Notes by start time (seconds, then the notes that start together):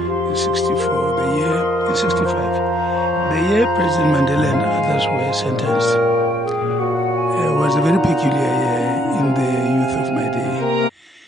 Already playing: F2 C4
0.01 G#4
0.05 G4 C5
0.10 F3 C6
0.80 A#4
1.17 F5
1.52 D#5
1.88 C#5
2.06 F2
2.11 C4
2.15 E4
2.20 A#4
2.25 F3 C5 A#5
2.60 A#4
2.97 C#5
3.16 F2
3.21 C4
3.25 F4
3.30 G#4
3.34 F3 C5
4.36 G#2
4.40 C4
4.45 F4
4.50 G#4 C5 G#5
4.54 G#2 F5
4.91 A#4
5.29 C5
5.48 A#2
5.52 C#4
5.57 F4 G#4
5.65 A#2 A#4 C#5 G5
6.42 G#4
6.61 A#2
6.65 C#4
6.70 F#4
6.78 A#2 F#4 C#5 F#5
7.17 G#5
7.56 A#5
7.96 D#4 F#5 A#5
8.80 C#4
9.04 C3
9.08 C4
9.13 F4
9.18 C4 G#4
9.22 C3 F5 G#5
10.43 C3
10.47 C4
10.52 E4
10.57 G4 A#4
10.61 C3 A#3 A#4 G5 A#5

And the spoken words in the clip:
in 64, the year, in 65, the year President Mandela and others were sentenced. Uh, was a very peculiar year in the youth of my day.